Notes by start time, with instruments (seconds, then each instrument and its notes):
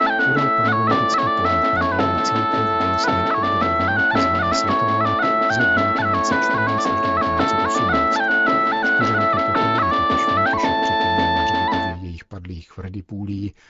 Already playing: bagpipes A2 A3
0.01 snare
0.07 bagpipes G5 A5
0.19 bagpipes F#5, snare
0.30 bagpipes F#5
0.36 bagpipes E5, snare
0.64 snare
0.68 bagpipes F#5
0.72 bagpipes C#5
0.87 bagpipes D5 E5, concert bass drum, snare
1.09 snare
1.14 bagpipes E5, snare
1.18 bagpipes C#5
1.27 bagpipes D5
1.36 snare
1.45 bagpipes E5, snare
1.63 snare
1.72 snare
1.77 bagpipes F#5
1.81 bagpipes C#5, snare
1.90 bagpipes B4, snare
1.99 bagpipes A4, concert bass drum, snare
2.08 snare
2.17 snare
2.26 snare
2.35 snare
2.53 concert bass drum, snare
2.71 snare
2.80 snare
3.04 bagpipes A4 B4, concert bass drum, snare
3.25 snare
3.31 bagpipes C#5 E5, snare
3.43 bagpipes D5, snare
3.52 snare
3.61 bagpipes E5, concert bass drum, snare
3.79 snare
3.88 bagpipes G5
3.97 bagpipes F#5, snare
4.11 bagpipes A5
4.15 bagpipes E5, concert bass drum, snare
4.34 snare
4.39 bagpipes D5 F#5, snare
4.51 bagpipes E5, snare
4.61 snare
4.69 bagpipes C#5, concert bass drum, snare
4.87 snare
5.01 bagpipes E5
5.05 bagpipes D5, snare
5.19 bagpipes E5 F#5
5.24 concert bass drum, snare
5.41 snare
5.50 bagpipes G5, snare
5.59 bagpipes F#5, snare
5.77 bagpipes E5, concert bass drum, snare
5.95 bagpipes A5, snare
6.02 bagpipes E5 F#5
6.13 bagpipes C#5, snare
6.31 bagpipes B4, concert bass drum, snare
6.49 snare
6.55 bagpipes B4 C#5, snare
6.67 bagpipes C#5, snare
6.76 bagpipes D5, snare
6.85 bagpipes C#5, concert bass drum, snare
7.04 snare
7.17 bagpipes E5
7.21 bagpipes C#5, snare
7.39 bagpipes A4, concert bass drum, snare
7.58 snare
7.66 bagpipes C#5, snare
7.75 bagpipes D5, snare
7.85 snare
7.89 bagpipes E5 F#5
7.94 concert bass drum, snare
8.12 snare
8.16 bagpipes A5
8.20 bagpipes G5
8.28 bagpipes F#5, snare
8.47 bagpipes E5, concert bass drum, snare
8.66 snare
8.72 bagpipes A5, snare
8.83 bagpipes F#5, snare
8.93 snare
9.01 bagpipes E5, concert bass drum, snare
9.15 bagpipes E5 F#5
9.19 snare
9.33 bagpipes D5
9.37 bagpipes E5, snare
9.55 bagpipes A4, concert bass drum, snare
9.74 snare
9.79 bagpipes C#5 E5
9.83 snare
9.91 bagpipes D5, snare
10.10 concert bass drum, snare
10.28 snare
10.37 bagpipes E5
10.46 bagpipes G5, snare
10.53 bagpipes C#6
10.58 bagpipes B5
10.63 bagpipes A5, concert bass drum, snare
10.82 snare
10.91 snare
11.00 snare
11.09 snare
11.18 concert bass drum, snare
11.36 snare
11.54 snare
11.68 bagpipes B5, snare
11.72 bagpipes A5